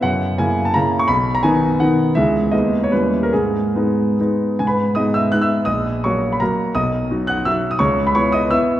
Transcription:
<<
  \new Staff \with { instrumentName = "Grand piano" } { \time 3/4 \key gis \minor \tempo 4 = 167 fis''4 gis''8. a''16 ais''8. cis'''16 | b''8. ais''16 gis''4 fis''4 | e''4 dis''8. cis''16 b'8. ais'16 | gis'2 r4 |
gis''16 <b' b''>8. <dis'' dis'''>8 <e'' e'''>8 fis'''16 <e'' e'''>8. | <dis'' dis'''>4 <cis'' cis'''>8. b''16 <ais' ais''>4 | <dis'' dis'''>4. <fis'' fis'''>8 <e'' e'''>8. dis'''16 | <cis'' cis'''>8. b''16 <cis'' cis'''>8 <dis'' dis'''>8 <e'' e'''>4 | }
  \new Staff \with { instrumentName = "Grand piano" } { \time 3/4 \key gis \minor fis,4 <cis ais e'>4 <cis ais e'>4 | b,,4 <dis b dis'>4 <dis b dis'>4 | <cis, e gis gis'>4 <dis, gis b dis'>4 <dis, g cis' e'>4 | gis,4 <gis b dis'>4 <gis b dis'>4 |
gis,4 <gis b dis'>4 <gis b dis'>4 | ais,,4 <fis ais fis'>4 <fis ais fis'>4 | b,,4 <fis dis' fis'>4 <fis dis' fis'>4 | cis,4 <b e'>4 <b e'>4 | }
>>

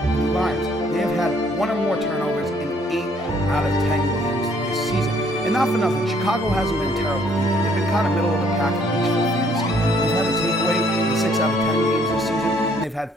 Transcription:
<<
  \new Staff \with { instrumentName = "Violin section" } { \time 4/4 \key d \minor \tempo 4 = 75 g''4 f''4 e''4 d''4 | bes''4. c'''8 d'''4. c'''8~ | c'''4 bes''4 a''8 f''8 g''4 | e'''2 cis'''4 a''4 | }
  \new Staff \with { instrumentName = "Violin section" } { \time 4/4 \key d \minor << { d''4 c''8 d''8 d''4 a'4 | bes'4 d''4 d''4 a'4 | bes'2. d''4 | e''4 cis''2 cis''4 | } \\ { a'4 a'4 a'2 | g'4 f'4 fis'4 d'4 | e'4 d'4 f'2 | a'4 a'8 g'8 a'4 e'4 | } >> }
  \new Staff \with { instrumentName = "Viola section" } { \time 4/4 \key d \minor << { f'4 d'4 d'8 e'8 f'4 | d'4 g'8 f'8 fis'8 fis'4. | g'8 f'8 e'4 d'4 d'8 c'8 | cis'4 e'4 e'8 f'8 e'4 | } \\ { d8 f4. g4 f4 | e8 d8 d2 fis4 | g4 g8 f2~ f8 | e8 e4. a4 a4 | } >> }
  \new Staff \with { instrumentName = "Cello section" } { \clef bass \time 4/4 \key d \minor d,2. f,4 | g,4 bes,4 a,2 | g,2. bes,4 | a,2. cis,4 | }
  \new Staff \with { instrumentName = "Double bass section" } { \clef bass \time 4/4 \key d \minor d,4 r2. | g,,4 r4 a,,4 r4 | g,,4 r2. | a,,4 r2. | }
>>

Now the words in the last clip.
And the Lions, they have had one or more turnovers in eight out of 10 games this season. And not for nothing, Chicago hasn't been terrible either. They've been kind of middle of the pack, at least for fantasy. They've had a takeaway in six out of 10 games this season, and they've had